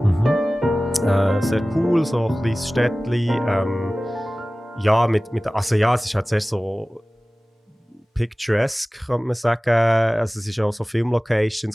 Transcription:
Already playing: A#1 D3
0.25 A3 A#3 C4 D4 D5
0.62 F1 A#3 A#4
1.02 A3 A#3 C4 D4
1.28 C4 C5
1.42 F1 A2
1.83 A3 A#3 C4 D4
2.29 F1
2.76 A3 A#3 C4 D4
3.27 A#2 A#3 C4 D4 A#4
3.81 F4
3.88 A4
3.97 C5
4.06 F5
4.15 A5
4.26 C6
4.38 F6

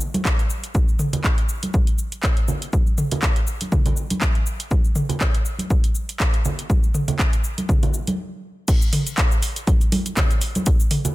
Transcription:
0.01 shaker
0.14 closed hi-hat, high conga, shaker
0.25 kick, clap, shaker
0.39 closed hi-hat, shaker
0.50 shaker
0.64 closed hi-hat, shaker
0.74 kick, high conga, shaker
0.88 shaker
0.99 mid tom, shaker
1.13 closed hi-hat, low conga, shaker
1.24 kick, clap, shaker
1.38 closed hi-hat
1.49 shaker
1.63 closed hi-hat, high conga, shaker
1.74 kick, high conga, shaker
1.87 closed hi-hat, shaker
1.98 shaker
2.12 closed hi-hat, shaker
2.23 kick, clap, shaker
2.37 closed hi-hat
2.48 low conga, shaker
2.62 closed hi-hat, shaker
2.73 kick, high conga, shaker
2.87 shaker
2.98 mid tom, shaker
3.11 closed hi-hat, low conga, shaker
3.22 kick, clap, shaker
3.36 closed hi-hat
3.47 shaker
3.61 closed hi-hat, high conga, shaker
3.72 kick, mid tom, high conga, shaker
3.86 closed hi-hat, low conga, shaker
3.96 shaker
4.10 closed hi-hat, high conga, shaker
4.21 kick, clap, shaker
4.35 closed hi-hat
4.46 shaker
4.60 closed hi-hat, shaker
4.71 kick, high conga, shaker
4.84 shaker
4.95 mid tom, shaker
5.09 closed hi-hat, low conga, shaker
5.21 kick, clap, shaker
5.34 closed hi-hat
5.45 shaker
5.58 closed hi-hat, high conga, shaker
5.70 kick, high conga, shaker
5.84 closed hi-hat, shaker
5.95 shaker
6.09 closed hi-hat, shaker
6.20 kick, clap, shaker
6.34 closed hi-hat
6.45 low conga, shaker
6.59 closed hi-hat, shaker
6.70 kick, high conga, shaker
6.83 shaker
6.94 mid tom, shaker
7.08 closed hi-hat, low conga, shaker
7.19 kick, clap, shaker
7.33 closed hi-hat, shaker
7.44 shaker
7.58 closed hi-hat, high conga, shaker
7.69 kick, mid tom, high conga, shaker
7.83 closed hi-hat, low conga, shaker
7.94 shaker
8.07 closed hi-hat, high conga, shaker
8.68 kick, closed hi-hat, crash, shaker
8.82 shaker
8.93 open hi-hat, mid tom, shaker
9.07 closed hi-hat, shaker
9.18 kick, clap, closed hi-hat, shaker
9.32 shaker
9.42 open hi-hat, shaker
9.56 closed hi-hat, shaker
9.67 kick, closed hi-hat, high conga, shaker
9.81 closed hi-hat, shaker
9.92 open hi-hat, high conga, shaker
10.06 closed hi-hat, shaker
10.17 kick, clap, closed hi-hat, low conga, shaker
10.31 closed hi-hat, shaker
10.41 open hi-hat, shaker
10.55 closed hi-hat, high conga, shaker
10.66 kick, closed hi-hat, shaker
10.80 shaker
10.91 open hi-hat, mid tom, shaker
11.05 closed hi-hat, low conga, shaker

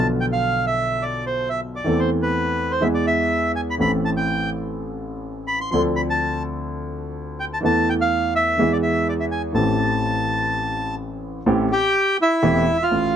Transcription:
Already playing: B1 B2 D3 F3 B3 F4
0.21 G5
0.32 F5
0.67 E5
1.02 D5
1.26 C5
1.49 E5
1.76 D5
1.84 E2 E3 A3 C4
1.89 A4
1.99 C5
2.22 B4
2.71 C5
2.81 E2 E3 G#3 B3 G#4 E5
2.94 D5
3.07 E5
3.56 G#5
3.70 B5
3.78 A1 A2 E3 A3 C4 A4 B5
4.05 A5
4.17 G5
5.47 B5
5.61 C6
5.71 D2 D3 F3 C4 D4 A4 C6
5.96 B5
6.10 A5
7.40 G5
7.54 A5
7.63 E2 E3 A3 B3 A4 A5
7.89 G5
8.01 F5
8.35 E5
8.57 E2 E3 G#3 B3 G#4
8.72 D5
8.83 E5
9.09 D5
9.20 E5
9.31 G#5
9.53 A1 A2 E3 A3 C4 G4 A5
11.46 A1 A2 E3 A3 C4 G4
11.72 G4 G5
12.22 E4 E5
12.42 E1 E2 E3 A3 C4 G4
12.83 F4 F5
12.91 A1 A2

